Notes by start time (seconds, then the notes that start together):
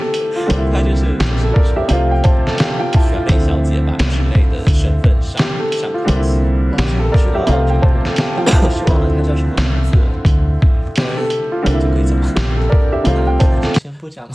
Already playing: D3 F3 A3 C4 G4
0.01 A4
0.14 closed hi-hat
0.36 F4
0.46 C2 D3 G3 A#3 C4, closed hi-hat
0.51 D4
0.58 E4
1.20 A#1 G4, snare, closed hi-hat
1.41 A4
1.53 A#4 D5, kick
1.76 G4 E5
1.88 C2 C3 F3 A3 C4 F5, closed hi-hat
1.93 F4
2.11 G5
2.24 C5 A5, kick, closed hi-hat
2.47 A4, snare
2.58 G4 F5, snare, closed hi-hat
2.79 F4 G5
2.93 E4 A5, kick, closed hi-hat
3.15 F4
3.27 D2 D3 F3 A3 C4, kick, closed hi-hat
3.32 E4
3.99 C2, snare, closed hi-hat
4.35 kick
4.67 D2, kick, closed hi-hat
5.04 kick
5.37 G4, snare, closed hi-hat
5.59 A4
5.72 closed hi-hat
5.94 F4
6.05 C2 D3 G3 A#3 C4, closed hi-hat
6.10 D4
6.16 E4
6.78 A#1 G4, snare, closed hi-hat
6.99 A4
7.12 A#4 D5, kick
7.35 G4 E5
7.47 C2 C3 F3 A3 C4 F5, closed hi-hat
7.51 F4
7.70 G5
7.82 C5 A5, kick
8.05 A4, snare
8.16 G4 F5, snare, closed hi-hat
8.37 F4 G5
8.51 E4 A5, kick, closed hi-hat
8.73 F4
8.85 D2 D3 F3 A3 C4, kick, closed hi-hat
8.90 E4
9.57 C2, snare, closed hi-hat
9.93 kick
10.25 D2, kick, closed hi-hat
10.62 kick
10.96 G4, snare, closed hi-hat
11.17 A4
11.30 closed hi-hat
11.52 F4
11.63 D3 G3 A#3 C4, closed hi-hat
11.67 C2 D4
11.74 E4
12.36 A#1 G4, snare, closed hi-hat
12.57 A4
12.69 A#4 D5, kick
12.92 G4 E5
13.04 C2 C3 F3 A3 C4 F5, closed hi-hat
13.09 F4
13.27 G5
13.39 C5 A5, kick, closed hi-hat
13.63 A4, snare
13.74 closed hi-hat